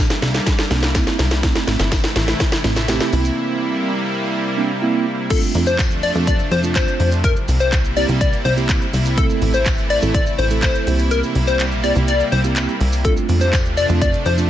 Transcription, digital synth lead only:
5.30 A4
5.67 C5
6.03 D5
6.27 D5
6.51 C5
6.76 C5
7.24 A#4
7.60 C5
7.97 D5
8.21 D5
8.45 C5
9.17 A4
9.54 C5
9.90 D5
10.14 D5
10.38 C5
10.63 C5
11.11 A#4
11.47 C5
11.84 D5
12.08 D5
12.32 C5
13.05 A4
13.41 C5
13.77 D5
14.01 D5
14.26 C5

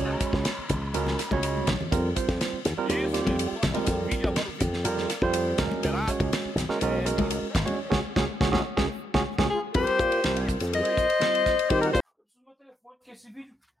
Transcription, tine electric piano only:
Already playing: G#3 C#4 F#4 C#5
0.94 G#3 C#4 F#4 A#4
1.32 G#3 C#4 F#4 C#5
1.91 G3 C4 F4 A#4
2.16 G3 C4 F4 C5
2.78 G3 C4 F4 A#4
2.90 G3 C4 F4 G4
3.13 G3 C4 F4 G4
3.74 G3 C4 F4 A#4
4.84 G3 C4 F4 A#4
5.22 G3 C4 F4 C5
5.58 G#3 C#4 F#4 A#4
6.08 G#3 C#4 F#4 C#5
6.69 G#3 C#4 F#4 A#4
6.82 G#3 C#4 F#4 A#4
7.05 G#3 C#4 F#4 A#4
7.65 G#3 C#4 F#4 C#5
7.90 C#4 F#4 G#4
8.16 C#4 F#4 G#4
8.41 C#4 F#4 G#4
8.52 C#4 F#4 G#4
8.77 C#4 F#4 G#4
9.14 C#4 F#4 G#4
9.38 C#4 F#4 G#4
9.75 G3 C4 F4 A#4
10.24 G3 C4 F4 A#4
10.73 G3 C4 F4 A#4
11.20 G3 C4 F4 C5
11.70 G3 C4 F4 G4

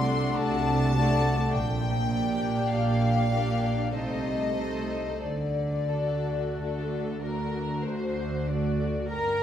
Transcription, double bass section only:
Already playing: C2
0.39 C2
1.54 A#1
2.72 A#1
3.95 C2
5.23 D2
6.57 D2
7.86 D2
9.10 G1

